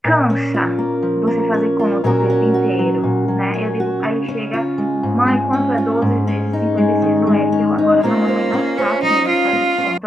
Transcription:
<<
  \new Staff \with { instrumentName = "Cello" } { \time 4/4 \key bes \minor \tempo 4 = 120 r1 | r1 | r1 | r1 |
bes4. des'8 ees'8 f'4. | }
  \new Staff \with { instrumentName = "Steel-string acoustic guitar" } { \time 4/4 \key bes \minor << { r8 des'8 f'2 des'8 f'8 | <ges des' ges' bes'>8 des'8 ges'2 des'8 ges'8 | r8 des'8 f'2 des'8 f'8 | r8 des'8 ees'2 des'8 ees'8 |
<bes des' f' c''>8 c''8 des'8 c''2 des'8 | } \\ { bes,4. bes8 f8 bes4. | bes,4. ges8 bes,8 ges4. | des4. aes8 aes,8 aes4. | aes,4. aes8 ees8 aes4. |
bes,4 bes4 f4 bes4 | } >> }
>>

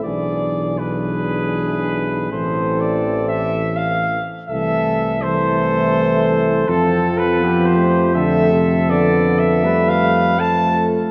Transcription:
<<
  \new Staff \with { instrumentName = "Cornet" } { \time 3/4 \key a \minor \tempo 4 = 81 d''4 b'2 | \tuplet 3/2 { c''4 d''8~ d''8 e''4 } f''8 r8 | e''4 c''2 | \key f \lydian \tuplet 3/2 { a'4 b'8~ b'8 c''4 } e''4 |
\tuplet 3/2 { d''4 e''8~ e''8 f''4 } a''8 r8 | }
  \new Staff \with { instrumentName = "Flugelhorn" } { \time 3/4 \key a \minor gis'4 gis'2 | a'2~ a'8 r8 | a'4 a'2 | \key f \lydian a'4 g'4 a'4~ |
a'4 b'4 a'4 | }
  \new Staff \with { instrumentName = "Euphonium" } { \time 3/4 \key a \minor d'4 d'2 | c'2~ c'8 r8 | a4 a2 | \key f \lydian c'4 b8 a8 a4 |
b4 a4 a4 | }
  \new Staff \with { instrumentName = "Euphonium" } { \clef bass \time 3/4 \key a \minor e4 e2 | e2~ e8 r8 | e4 e2 | \key f \lydian f2 d8 c8 |
d4 g4 f4 | }
  \new Staff \with { instrumentName = "Tuba" } { \clef bass \time 3/4 \key a \minor b,,2. | a,,2~ a,,8 r8 | c,2. | \key f \lydian f,2.~ |
f,2. | }
>>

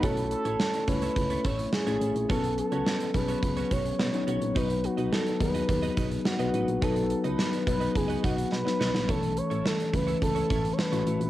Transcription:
<<
  \new Staff \with { instrumentName = "Analog synth lead" } { \time 4/4 \key b \mixolydian \tempo 4 = 106 a'8 a'4 b'4 cis''8 gis'4 | a'8 a'4 b'4 cis''8 cis''4 | b'8 fis'8 a'8 b'4. fis'4 | a'8 a'16 b'8. b'8 gis'8 fis'8 b'4 |
a'8 cis''8 a'8 b'8 a'8 a'16. cis''32 b'4 | }
  \new Staff \with { instrumentName = "Clean electric guitar" } { \time 4/4 \key b \mixolydian <cis' e' a' cis''>16 r8 <cis' e' a' cis''>16 <cis' e' a' cis''>16 r8 <cis' e' a' cis''>16 r16 <cis' e' a' cis''>16 <cis' e' a' cis''>16 r8 <cis' e' a' cis''>16 <cis' e' a' cis''>16 r16 | <b cis' fis' cis''>16 r8 <b cis' fis' cis''>16 <b cis' fis' cis''>16 r8 <b cis' fis' cis''>16 r16 <b cis' fis' cis''>16 <b cis' fis' cis''>16 r8. <b cis' fis' cis''>16 r16 | <dis' fis' b' dis''>16 r8 <dis' fis' b' dis''>16 <dis' fis' b' dis''>16 r8 <dis' fis' b' dis''>16 r16 <dis' fis' b' dis''>16 <dis' fis' b' dis''>16 r8 <dis' fis' b' dis''>16 <dis' fis' b' dis''>16 r16 | <dis' fis' b' dis''>16 r8 <dis' fis' b' dis''>16 <dis' fis' b' dis''>16 r8 <dis' fis' b' dis''>16 r16 <dis' fis' b' dis''>16 <dis' fis' b' dis''>16 r8. <dis' fis' b' dis''>16 r16 |
<cis' e' a' cis''>16 r8 <cis' e' a' cis''>16 <cis' e' a' cis''>16 r8 <cis' e' a' cis''>16 r16 <cis' e' a' cis''>16 <cis' e' a' cis''>16 r8 <cis' e' a' cis''>16 <cis' e' a' cis''>16 r16 | }
  \new Staff \with { instrumentName = "Tine electric piano" } { \time 4/4 \key b \mixolydian <a cis' e' cis''>4 r8 <a cis' e' cis''>4 r8. <a cis' e' gis'>8 r16 | <fis b cis' b'>4 r8 <fis b cis' gis'>4 r8. <fis b cis' dis'>8 r16 | <fis b dis' b'>4 r8 <fis b dis' gis'>4 r8. <fis b dis' b'>8 r16 | <fis b dis' b'>4 r8 <fis b dis' b'>4 r8. <fis b dis' b'>8 r16 |
<e a cis' a'>4 r8 <e a cis' b'>4 r8. <e a cis' fis'>8 r16 | }
  \new Staff \with { instrumentName = "FM bass" } { \clef bass \time 4/4 \key b \mixolydian b,,8. a,,16 r8 cis,8 cis,8 a,,8 r16 a,,16 a,,16 ais,,16 | b,,8. cis,16 r8 b,,8 cis,8 b,,8 b,16 r16 b,,16 ais,,16 | b,,8. b,,16 r8 dis,8 dis,8 b,,8 r16 b,,16 a,,16 ais,,16 | b,,8. cis,16 r8 b,,8 cis,8 b,,8 b,16 r16 b,,16 ais,,16 |
b,,8. a,,16 r8 cis,8 cis,8 a,,8 r16 a,,16 a,,16 ais,,16 | }
  \new DrumStaff \with { instrumentName = "Drums" } \drummode { \time 4/4 <hh bd>16 hh16 hh16 hh16 sn16 hh16 <hh bd>16 hh16 <hh bd>16 hh16 <hh bd>16 hh16 sn16 hh16 hh16 hh16 | <hh bd>16 hh16 hh16 hh16 sn16 hh16 <hh bd>16 hh16 <hh bd>16 hh16 <hh bd>16 hh16 sn16 hh16 hh16 hh16 | <hh bd>16 hh16 hh16 hh16 sn16 hh16 <hh bd>16 hh16 <hh bd>16 hh16 <hh bd>16 hh16 sn16 hh16 hh16 hh16 | <hh bd>16 hh16 hh16 hh16 sn16 hh16 <hh bd>16 hh16 <hh bd>16 hh16 <hh bd>16 hh16 sn16 sn16 sn16 sn16 |
<hh bd>16 hh16 hh16 hh16 sn16 hh16 <hh bd>16 hh16 <hh bd>16 hh16 <hh bd>16 hh16 sn16 hh16 hh16 hh16 | }
>>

